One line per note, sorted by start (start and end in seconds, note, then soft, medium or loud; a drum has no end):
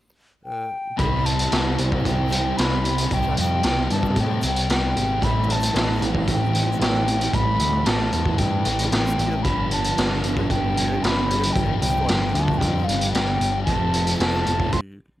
0.45 0.99 G5 medium
0.97 1.46 C2 medium
0.97 1.51 C3 medium
0.97 1.52 G3 medium
0.97 1.78 G3 medium
0.97 1.53 C4 medium
0.97 5.22 E4 medium
0.97 1.27 B5 loud
0.97 kick loud
0.97 closed hi-hat medium
1.26 1.79 A5 medium
1.26 closed hi-hat medium
1.39 closed hi-hat medium
1.51 1.76 C2 medium
1.51 2.03 C3 medium
1.51 2.04 G3 medium
1.51 2.06 C4 medium
1.51 3.64 E4 medium
1.51 snare loud
1.51 closed hi-hat medium
1.78 2.02 C2 medium
1.78 3.11 G3 medium
1.78 closed hi-hat medium
1.92 kick medium
2.04 2.52 C2 medium
2.04 2.56 C3 medium
2.04 2.34 G3 medium
2.04 2.31 C4 medium
2.04 2.59 G5 medium
2.04 kick medium
2.04 closed hi-hat medium
2.31 2.58 G3 medium
2.31 2.60 C4 medium
2.31 2.85 G4 medium
2.31 closed hi-hat medium
2.57 3.05 C2 medium
2.57 3.09 C3 medium
2.57 2.86 G3 medium
2.57 2.83 C4 medium
2.57 3.15 B5 loud
2.57 snare loud
2.57 closed hi-hat medium
2.83 3.11 G3 soft
2.83 3.12 C4 medium
2.83 4.43 G4 medium
2.83 closed hi-hat medium
2.98 closed hi-hat medium
3.10 3.34 C2 medium
3.10 3.62 C3 medium
3.10 3.91 G3 medium
3.10 3.65 G3 loud
3.10 3.66 C4 loud
3.10 3.39 G5 medium
3.10 kick loud
3.10 closed hi-hat medium
3.37 3.61 F2 medium
3.37 3.94 G5 loud
3.37 closed hi-hat medium
3.63 3.87 C2 medium
3.63 4.15 C3 medium
3.63 4.17 G3 medium
3.63 4.19 C4 medium
3.63 5.75 E4 medium
3.63 snare loud
3.63 closed hi-hat medium
3.90 4.14 G2 medium
3.90 5.22 G3 medium
3.90 4.22 A5 medium
3.90 closed hi-hat medium
4.03 kick medium
4.16 4.40 A2 medium
4.16 4.66 C3 medium
4.16 4.45 G3 medium
4.16 4.42 C4 medium
4.16 kick medium
4.16 closed hi-hat medium
4.21 4.45 G5 medium
4.42 4.67 C2 medium
4.42 4.69 G3 medium
4.42 4.70 C4 medium
4.42 4.96 G4 medium
4.42 4.69 G5 medium
4.42 closed hi-hat medium
4.56 closed hi-hat medium
4.67 4.93 C2 medium
4.67 5.19 C3 medium
4.67 4.97 G3 medium
4.67 4.94 C4 medium
4.67 snare loud
4.67 closed hi-hat medium
4.72 5.25 G5 medium
4.94 5.19 G#1 medium
4.94 5.21 G3 medium
4.94 5.22 C4 medium
4.94 6.54 G4 medium
4.94 closed hi-hat medium
5.20 5.69 A1 medium
5.20 5.73 A2 medium
5.20 5.75 E3 loud
5.20 6.01 G3 medium
5.20 5.76 A3 loud
5.20 9.45 C4 medium
5.20 9.45 E4 medium
5.20 kick medium
5.20 closed hi-hat medium
5.24 5.53 B5 loud
5.50 6.27 C4 medium
5.50 6.03 A5 medium
5.50 closed hi-hat medium
5.63 closed hi-hat medium
5.74 5.98 A1 medium
5.74 6.25 A2 medium
5.74 6.28 E3 medium
5.74 6.29 A3 medium
5.74 7.07 E4 medium
5.74 snare loud
5.74 closed hi-hat medium
6.01 6.25 A1 medium
6.01 7.33 G3 medium
6.01 closed hi-hat medium
6.15 kick medium
6.27 6.75 A1 medium
6.27 6.78 A2 medium
6.27 6.54 E3 medium
6.27 6.52 A3 medium
6.27 6.81 C4 medium
6.27 kick medium
6.27 closed hi-hat medium
6.31 6.79 G5 medium
6.53 6.80 E3 medium
6.53 6.81 A3 medium
6.53 7.07 G4 medium
6.53 closed hi-hat medium
6.79 7.27 A1 medium
6.79 7.31 A2 medium
6.79 7.08 E3 medium
6.79 7.05 A3 medium
6.79 7.59 C4 medium
6.79 7.36 G5 loud
6.79 snare loud
6.79 closed hi-hat medium
7.06 7.33 E3 medium
7.06 7.34 A3 medium
7.06 8.65 G4 medium
7.06 closed hi-hat medium
7.21 closed hi-hat medium
7.32 7.57 A1 medium
7.32 7.84 A2 medium
7.32 7.86 E3 medium
7.32 8.12 G3 medium
7.32 7.87 A3 medium
7.32 7.88 B5 loud
7.32 kick loud
7.32 closed hi-hat medium
7.59 7.83 D2 medium
7.59 8.39 C4 medium
7.59 closed hi-hat medium
7.86 8.10 A1 loud
7.86 8.37 A2 medium
7.86 8.38 E3 medium
7.86 8.40 A3 medium
7.86 9.19 E4 medium
7.86 8.40 A5 loud
7.86 snare loud
7.86 closed hi-hat medium
8.00 snare soft
8.13 8.36 E2 medium
8.13 9.44 G3 medium
8.13 closed hi-hat medium
8.26 kick medium
8.38 8.62 G2 medium
8.38 8.90 A2 medium
8.38 8.66 E3 medium
8.38 8.63 A3 medium
8.38 8.92 C4 medium
8.38 8.89 G5 medium
8.38 kick medium
8.38 closed hi-hat medium
8.65 8.89 A1 medium
8.65 8.91 E3 medium
8.65 8.92 A3 medium
8.65 9.18 G4 medium
8.65 closed hi-hat medium
8.79 closed hi-hat medium
8.90 9.15 A1 medium
8.90 9.42 A2 medium
8.90 9.19 E3 medium
8.90 9.15 A3 medium
8.90 9.45 C4 medium
8.90 9.44 G5 medium
8.90 snare loud
8.90 closed hi-hat medium
9.17 9.42 A1 medium
9.17 9.44 E3 medium
9.17 9.42 A3 medium
9.17 9.48 G4 medium
9.17 closed hi-hat medium
9.43 9.91 G1 medium
9.43 9.96 G2 medium
9.43 9.97 D3 medium
9.43 10.23 F3 medium
9.43 13.67 F3 medium
9.43 9.99 G3 loud
9.43 13.68 B3 medium
9.43 13.68 D4 medium
9.43 9.70 B5 loud
9.43 kick loud
9.43 closed hi-hat medium
9.71 10.49 B3 medium
9.71 10.21 A5 medium
9.71 closed hi-hat medium
9.84 closed hi-hat medium
9.96 10.21 G1 medium
9.96 10.48 G2 medium
9.96 10.50 D3 medium
9.96 10.51 G3 medium
9.96 11.30 D4 medium
9.96 snare loud
9.96 closed hi-hat medium
10.12 snare soft
10.23 10.47 G1 medium
10.23 11.55 F3 medium
10.23 closed hi-hat medium
10.37 kick medium
10.48 10.97 G1 medium
10.48 11.00 G2 medium
10.48 10.77 D3 medium
10.48 10.74 G3 medium
10.48 11.01 B3 medium
10.48 11.05 G5 medium
10.48 kick medium
10.48 closed hi-hat medium
10.75 11.01 D3 medium
10.75 11.03 G3 medium
10.75 11.27 G4 medium
10.75 closed hi-hat medium
11.01 11.50 G1 medium
11.01 11.53 G2 medium
11.01 11.30 D3 medium
11.01 11.27 G3 medium
11.01 11.81 B3 medium
11.01 11.54 B5 medium
11.01 snare loud
11.01 closed hi-hat medium
11.28 11.55 D3 medium
11.28 11.57 G3 medium
11.28 12.61 G4 medium
11.28 closed hi-hat medium
11.43 closed hi-hat medium
11.53 11.79 G1 medium
11.53 12.06 G2 medium
11.53 12.08 D3 loud
11.53 12.34 F3 medium
11.53 11.79 G5 medium
11.53 kick loud
11.53 closed hi-hat medium
11.58 12.09 G3 loud
11.80 12.05 C2 medium
11.80 12.60 B3 medium
11.80 12.35 G5 loud
11.80 closed hi-hat medium
12.07 12.32 G1 medium
12.07 12.59 G2 medium
12.07 12.60 D3 medium
12.07 12.61 G3 medium
12.07 13.41 D4 medium
12.07 snare loud
12.07 closed hi-hat medium
12.34 12.58 D2 medium
12.34 13.67 F3 medium
12.34 12.60 A5 medium
12.34 closed hi-hat medium
12.48 kick medium
12.58 12.85 F2 medium
12.58 13.12 G2 medium
12.58 12.88 D3 medium
12.58 13.13 B3 medium
12.58 12.86 G5 medium
12.58 kick medium
12.58 closed hi-hat medium
12.63 12.85 G3 medium
12.85 13.11 G1 medium
12.85 13.15 G3 medium
12.85 13.39 G4 medium
12.85 13.12 F5 medium
12.89 13.14 D3 medium
12.89 closed hi-hat medium
13.01 closed hi-hat medium
13.10 13.37 G1 medium
13.10 13.65 G2 medium
13.10 13.67 B3 medium
13.10 13.63 G5 medium
13.14 13.42 D3 medium
13.14 13.39 G3 medium
13.14 snare loud
13.14 closed hi-hat medium
13.40 13.64 G1 medium
13.40 13.67 D3 medium
13.40 13.66 G3 medium
13.40 13.67 G4 medium
13.40 closed hi-hat medium
13.64 14.14 F1 medium
13.64 14.18 F2 medium
13.64 14.46 F3 medium
13.64 14.15 A5 medium
13.64 kick loud
13.64 closed hi-hat medium
13.68 14.19 C3 medium
13.68 14.21 F3 medium
13.68 14.81 A3 medium
13.68 14.81 C4 medium
13.93 14.74 C4 medium
13.93 closed hi-hat medium
14.07 closed hi-hat medium
14.18 14.43 F1 loud
14.18 14.70 F2 medium
14.18 14.72 C3 medium
14.18 14.73 F3 medium
14.18 14.81 E4 medium
14.18 14.74 A5 loud
14.18 snare loud
14.18 closed hi-hat medium
14.35 snare soft
14.46 14.70 F1 medium
14.46 14.81 F3 medium
14.46 closed hi-hat medium
14.60 kick medium
14.72 14.81 F1 medium
14.72 14.81 F2 medium
14.72 14.81 C3 medium
14.72 14.81 F3 medium
14.72 14.81 C4 medium
14.72 14.81 C6 loud
14.72 kick loud
14.72 closed hi-hat medium